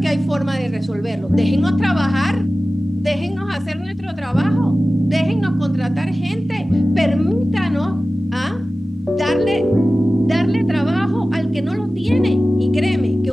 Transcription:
0.00 1.26 A2 medium
0.00 1.26 E3 medium
0.00 1.27 G3 medium
0.00 1.27 B3 soft
0.00 1.28 C4 medium
0.00 1.28 D4 medium
1.29 3.95 G2 medium
1.29 3.96 F#3 medium
1.29 3.97 A3 medium
1.29 3.97 B3 medium
1.34 3.98 D4 medium
4.33 6.65 A2 medium
4.33 6.66 E3 medium
4.33 6.66 G3 medium
4.33 6.67 B3 medium
4.37 6.67 C4 medium
4.37 6.68 D4 medium
6.69 9.35 G2 medium
6.69 9.36 F#3 medium
6.69 9.36 A3 medium
6.69 9.03 B3 medium
6.74 9.04 D4 medium
9.07 9.27 F#4 soft
9.07 9.27 D5 medium
9.28 9.40 D4 soft
9.28 9.39 B4 medium
9.40 9.60 A4 medium
9.62 9.73 B3 soft
9.62 9.93 G4 soft
9.72 12.04 A2 medium
9.72 12.05 G3 medium
9.72 12.05 B3 medium
9.72 12.06 C4 medium
9.76 12.06 D4 medium
9.76 12.07 E4 medium
12.08 13.30 G2 medium
12.08 13.30 A3 medium
12.08 13.30 B3 medium
12.08 13.30 D4 medium
12.13 12.19 F4 medium
12.20 13.30 F#4 medium

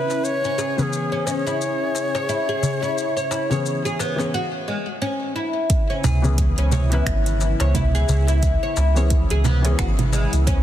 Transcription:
0.00 4.29 C#3 medium
0.00 0.72 E3 medium
0.00 0.73 B3 medium
0.00 0.73 C#4 medium
0.00 4.29 C#4 medium
0.00 0.24 E4 medium
0.00 0.42 E4 medium
0.00 0.74 G#4 medium
0.00 0.26 B4 medium
0.10 darbuka tek medium
0.10 shaker soft
0.24 4.34 G#4 medium
0.24 0.80 C#5 loud
0.24 shaker soft
0.44 0.58 C#4 medium
0.44 shaker soft
0.58 0.77 G#4 medium
0.58 darbuka tek medium
0.58 shaker medium
0.77 1.41 E3 medium
0.77 1.41 B3 medium
0.77 1.42 C#4 medium
0.77 1.42 G#4 medium
0.77 0.84 B4 medium
0.77 darbuka dum medium
0.77 shaker soft
0.83 1.28 G#4 medium
0.93 shaker soft
1.12 1.25 C#4 medium
1.27 1.45 C#4 medium
1.27 1.33 E5 medium
1.27 darbuka tek medium
1.27 shaker medium
1.32 4.33 C#5 medium
1.47 2.13 E4 medium
1.47 darbuka ka medium
1.47 shaker soft
1.61 shaker soft
1.95 darbuka tek medium
1.95 shaker medium
2.15 2.28 C#5 medium
2.15 darbuka tek medium
2.15 shaker soft
2.29 2.48 E4 medium
2.29 shaker soft
2.49 2.81 G#4 medium
2.63 darbuka ka soft
2.63 darbuka tek soft
2.63 darbuka dum medium
2.63 shaker medium
2.82 3.15 E4 medium
2.82 darbuka ka medium
2.82 shaker soft
2.98 shaker soft
3.17 3.30 C#5 medium
3.17 shaker soft
3.31 3.50 E4 medium
3.31 darbuka ka soft
3.31 darbuka tek medium
3.31 shaker medium
3.50 4.14 E3 medium
3.50 4.14 B3 medium
3.50 4.14 C#4 medium
3.50 4.15 G#4 medium
3.50 3.64 C#5 medium
3.50 darbuka dum medium
3.50 shaker soft
3.66 shaker soft
3.85 3.98 G#4 medium
3.85 shaker soft
3.99 4.18 B3 medium
3.99 darbuka tek medium
3.99 shaker medium
4.16 4.32 E3 medium
4.16 4.33 B3 medium
4.16 4.33 C#4 medium
4.16 darbuka ka medium
4.16 shaker soft
4.20 4.34 G#4 medium
4.34 4.45 F#4 loud
4.68 4.86 G#3 medium
5.02 5.34 C#4 medium
5.36 5.70 E4 medium
5.70 10.63 C#3 medium
5.70 10.63 B3 medium
5.70 10.63 E4 medium
5.70 kick loud
5.70 closed hi-hat medium
5.70 shaker soft
5.90 6.03 C#4 medium
6.04 6.52 C#2 medium
6.04 6.23 G#4 medium
6.04 darbuka tek medium
6.04 low conga medium
6.04 shaker medium
6.22 6.86 E3 medium
6.22 6.87 B3 medium
6.22 6.87 C#4 medium
6.22 6.87 G#4 loud
6.22 darbuka dum medium
6.22 shaker soft
6.38 kick loud
6.38 closed hi-hat medium
6.38 shaker soft
6.57 7.02 C#2 medium
6.57 6.71 C#4 medium
6.57 closed hi-hat soft
6.72 6.91 C#4 medium
6.72 darbuka tek medium
6.72 low conga medium
6.72 shaker medium
6.90 8.91 E3 medium
6.90 8.92 B3 medium
6.90 8.92 C#4 medium
6.90 7.59 E4 medium
6.90 8.93 B4 loud
6.90 closed hi-hat soft
6.90 darbuka ka medium
6.90 shaker soft
7.06 7.54 G#1 loud
7.06 finger snap medium
7.06 kick loud
7.06 closed hi-hat medium
7.06 shaker soft
7.26 closed hi-hat soft
7.26 shaker soft
7.41 darbuka tek medium
7.41 shaker medium
7.60 8.04 C#2 medium
7.60 7.74 C#5 medium
7.60 closed hi-hat soft
7.60 darbuka tek medium
7.60 shaker soft
7.75 7.93 E4 loud
7.75 kick loud
7.75 closed hi-hat medium
7.75 low conga medium
7.75 shaker soft
7.95 8.27 G#4 loud
7.95 shaker soft
8.08 8.56 C#2 medium
8.08 darbuka ka soft
8.08 darbuka tek soft
8.08 darbuka dum medium
8.08 shaker medium
8.27 8.61 E4 medium
8.27 closed hi-hat soft
8.27 darbuka ka medium
8.27 shaker soft
8.43 kick loud
8.43 closed hi-hat medium
8.43 shaker soft
8.63 8.76 C#5 medium
8.77 9.25 C#2 medium
8.77 8.96 E4 medium
8.77 darbuka tek medium
8.77 shaker medium
8.95 9.59 E3 medium
8.95 9.60 B3 medium
8.95 9.60 C#4 medium
8.95 9.60 G#4 medium
8.95 9.10 C#5 medium
8.95 shaker soft
9.10 kick loud
9.10 closed hi-hat medium
9.10 shaker soft
9.30 9.75 C#2 medium
9.30 9.44 G#4 loud
9.30 closed hi-hat soft
9.44 9.64 B3 loud
9.44 darbuka tek medium
9.44 low conga medium
9.44 shaker medium
9.62 10.63 E3 medium
9.62 10.63 B3 medium
9.62 9.78 C#4 medium
9.62 10.63 C#4 medium
9.62 closed hi-hat soft
9.62 darbuka ka medium
9.62 shaker soft
9.66 10.63 G#4 loud
9.79 10.27 G#1 loud
9.79 9.90 F#4 loud
9.79 finger snap medium
9.79 kick loud
9.79 closed hi-hat medium
9.79 shaker soft
9.99 closed hi-hat soft
9.99 low conga medium
9.99 shaker soft
10.13 10.32 G#3 medium
10.13 darbuka ka soft
10.13 darbuka tek medium
10.13 shaker medium
10.33 10.63 C#2 medium
10.33 closed hi-hat soft
10.33 shaker soft
10.47 10.63 C#4 loud
10.47 kick loud
10.47 closed hi-hat medium
10.47 shaker soft

